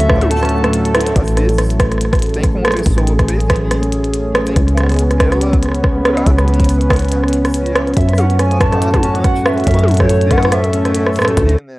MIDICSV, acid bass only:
0, 0, Header, 1, 2, 480
1, 0, Start_track
1, 0, Key_signature, 3, "major"
1, 0, Tempo, 425532
1, 1307, Time_signature, 4, 2, 24, 8
1, 13078, End_track
2, 0, Start_track
2, 0, Title_t, "Acid bass"
2, 0, Program_c, 0, 38
2, 0, Note_on_c, 0, 38, 90
2, 1286, Note_off_c, 0, 38, 0
2, 1307, Note_on_c, 0, 33, 88
2, 3206, Note_off_c, 0, 33, 0
2, 3226, Note_on_c, 0, 33, 90
2, 5125, Note_off_c, 0, 33, 0
2, 5146, Note_on_c, 0, 37, 90
2, 7045, Note_off_c, 0, 37, 0
2, 7066, Note_on_c, 0, 37, 90
2, 8965, Note_off_c, 0, 37, 0
2, 8986, Note_on_c, 0, 42, 89
2, 10885, Note_off_c, 0, 42, 0
2, 10907, Note_on_c, 0, 42, 91
2, 12806, Note_off_c, 0, 42, 0
2, 12826, Note_on_c, 0, 38, 89
2, 13078, Note_off_c, 0, 38, 0
2, 13078, End_track
0, 0, End_of_file